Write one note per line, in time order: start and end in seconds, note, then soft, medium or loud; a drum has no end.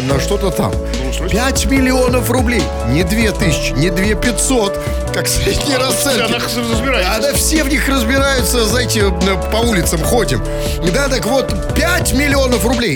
0.00 0.16 B2 medium
0.00 1.55 B3 medium
0.00 0.91 F#4 medium
0.00 0.11 B4 loud
0.00 0.17 D5 medium
0.00 reverse cymbal medium
0.07 3.40 A3 medium
0.07 3.37 A4 medium
0.07 1.34 C#5 loud
0.11 0.51 A1 loud
0.11 0.24 C#2 loud
0.11 0.24 A2 loud
0.11 0.24 E3 loud
0.11 3.39 A3 medium
0.11 3.39 C#4 medium
0.11 5.03 E4 medium
0.11 2.99 C#5 medium
0.11 2.80 E5 medium
0.11 kick loud
0.11 closed hi-hat medium
0.11 crash loud
0.32 closed hi-hat medium
0.52 1.75 A4 medium
0.52 closed hi-hat medium
0.73 1.36 A1 loud
0.73 kick loud
0.73 closed hi-hat medium
0.94 snare loud
0.94 closed hi-hat medium
1.05 closed hi-hat soft
1.14 closed hi-hat medium
1.35 1.55 C#2 loud
1.35 2.58 C#5 loud
1.35 closed hi-hat medium
1.56 1.76 A1 loud
1.56 kick medium
1.56 closed hi-hat medium
1.63 closed hi-hat medium
1.70 closed hi-hat medium
1.76 2.07 A1 loud
1.76 3.42 A4 loud
1.76 kick loud
1.76 closed hi-hat medium
1.97 open hi-hat medium
2.08 2.37 A2 loud
2.08 kick medium
2.18 closed hi-hat medium
2.38 2.98 C#2 loud
2.38 3.47 G#5 medium
2.38 kick loud
2.38 closed hi-hat medium
2.59 3.42 C#5 loud
2.59 4.20 F#5 medium
2.59 snare loud
2.59 closed hi-hat medium
2.80 4.53 E5 medium
2.80 closed hi-hat medium
3.00 3.20 A1 loud
3.00 3.44 C#5 medium
3.00 kick medium
3.00 closed hi-hat medium
3.07 closed hi-hat medium
3.14 closed hi-hat medium
3.20 3.41 A1 loud
3.20 5.25 B4 medium
3.20 kick medium
3.20 closed hi-hat medium
3.28 closed hi-hat medium
3.35 5.12 D3 medium
3.35 closed hi-hat medium
3.41 4.01 D1 loud
3.41 3.55 A2 loud
3.41 5.06 D3 medium
3.41 3.55 E3 loud
3.41 6.68 A3 medium
3.41 6.70 D4 medium
3.41 6.04 E4 medium
3.41 5.06 A4 medium
3.41 4.65 D5 loud
3.41 kick loud
3.41 closed hi-hat medium
3.45 5.11 D5 medium
3.63 closed hi-hat medium
3.83 5.07 A4 medium
3.83 closed hi-hat medium
4.04 4.26 D1 loud
4.04 kick loud
4.04 closed hi-hat medium
4.25 4.55 F#1 loud
4.25 snare loud
4.25 closed hi-hat medium
4.36 closed hi-hat soft
4.45 closed hi-hat medium
4.66 5.07 D5 medium
4.66 closed hi-hat medium
4.87 5.07 B1 loud
4.87 kick medium
4.87 closed hi-hat medium
4.94 closed hi-hat medium
5.00 closed hi-hat medium
5.05 6.78 B2 medium
5.05 8.18 B3 medium
5.05 6.71 B3 medium
5.05 6.71 F#4 medium
5.05 6.73 B4 loud
5.05 closed hi-hat medium
5.09 7.53 F#4 medium
5.09 6.80 D5 medium
5.28 open hi-hat medium
5.49 closed hi-hat medium
5.69 closed hi-hat medium
5.75 closed hi-hat medium
5.80 closed hi-hat medium
5.85 closed hi-hat soft
5.90 6.73 D5 loud
5.90 snare loud
5.90 closed hi-hat soft
5.97 closed hi-hat medium
6.04 closed hi-hat medium
6.11 snare medium
6.11 closed hi-hat medium
6.18 closed hi-hat medium
6.25 closed hi-hat medium
6.32 closed hi-hat medium
6.43 cross-stick medium
6.43 closed hi-hat medium
6.52 closed hi-hat soft
6.58 closed hi-hat medium
6.63 closed hi-hat medium
6.68 10.02 A3 medium
6.68 9.99 A4 medium
6.68 closed hi-hat medium
6.73 7.13 A1 loud
6.73 6.86 C#2 loud
6.73 6.86 A2 loud
6.73 6.86 E3 loud
6.73 10.01 A3 medium
6.73 10.01 C#4 medium
6.73 11.65 E4 medium
6.73 7.96 C#5 loud
6.73 9.61 C#5 medium
6.73 9.42 E5 medium
6.73 kick loud
6.73 closed hi-hat medium
6.94 closed hi-hat medium
7.14 8.37 A4 medium
7.14 closed hi-hat medium
7.35 7.99 A1 loud
7.35 kick loud
7.35 closed hi-hat medium
7.56 snare loud
7.56 closed hi-hat medium
7.67 closed hi-hat soft
7.76 closed hi-hat medium
7.97 8.17 C#2 loud
7.97 9.20 C#5 medium
7.97 closed hi-hat medium
8.18 8.38 A1 loud
8.18 kick medium
8.18 closed hi-hat medium
8.25 closed hi-hat medium
8.32 closed hi-hat medium
8.38 8.69 A1 loud
8.38 10.04 A4 loud
8.38 kick loud
8.38 closed hi-hat medium
8.59 open hi-hat medium
8.70 8.99 A2 loud
8.70 kick medium
8.80 closed hi-hat medium
9.00 9.60 C#2 loud
9.00 10.09 G#5 medium
9.00 kick loud
9.00 closed hi-hat medium
9.21 10.04 C#5 loud
9.21 10.82 F#5 medium
9.21 snare loud
9.21 closed hi-hat medium
9.42 11.15 E5 medium
9.42 closed hi-hat medium
9.62 9.82 A1 loud
9.62 10.06 C#5 medium
9.62 kick medium
9.62 closed hi-hat medium
9.69 closed hi-hat medium
9.76 closed hi-hat medium
9.82 10.03 A1 loud
9.82 11.87 B4 medium
9.82 kick medium
9.82 closed hi-hat medium
9.90 closed hi-hat medium
9.97 11.74 D3 medium
9.97 closed hi-hat medium
10.03 10.64 D1 loud
10.03 10.17 A2 loud
10.03 11.68 D3 medium
10.03 10.17 E3 loud
10.03 12.80 A3 medium
10.03 12.80 D4 medium
10.03 12.66 E4 medium
10.03 11.68 A4 medium
10.03 11.27 D5 loud
10.03 kick loud
10.03 closed hi-hat medium
10.07 11.73 D5 medium
10.25 closed hi-hat medium
10.45 11.69 A4 medium
10.45 closed hi-hat medium
10.66 10.88 D1 loud
10.66 kick loud
10.66 closed hi-hat medium
10.87 11.17 F#1 loud
10.87 snare loud
10.87 closed hi-hat medium
10.98 closed hi-hat soft
11.07 closed hi-hat medium
11.28 11.69 D5 medium
11.28 closed hi-hat medium
11.49 11.69 D1 loud
11.49 kick medium
11.49 closed hi-hat medium
11.56 closed hi-hat medium
11.62 closed hi-hat medium
11.67 12.00 B1 loud
11.67 12.80 B2 medium
11.67 12.80 B3 medium
11.67 12.80 F#4 medium
11.67 12.80 B4 loud
11.67 kick loud
11.67 closed hi-hat medium
11.71 12.80 F#4 medium
11.71 12.80 D5 medium
11.90 open hi-hat medium
12.01 12.23 B1 loud
12.01 kick loud
12.11 closed hi-hat medium
12.22 12.31 A1 loud
12.31 12.80 B1 loud
12.31 kick loud
12.31 closed hi-hat medium
12.37 closed hi-hat medium
12.43 closed hi-hat medium
12.47 closed hi-hat soft
12.52 12.80 D5 medium
12.52 snare loud
12.52 closed hi-hat soft
12.59 closed hi-hat medium
12.66 closed hi-hat medium
12.73 snare medium
12.73 closed hi-hat medium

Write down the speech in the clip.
на что-то там. Устройство? 5 миллионов рублей. Не 2 тысячи, не 2 500, как средние А, в расценки. ценах разбираетесь. А, да все в них разбираются, знаете, по улицам ходим. Да, так вот, 5 миллионов рублей.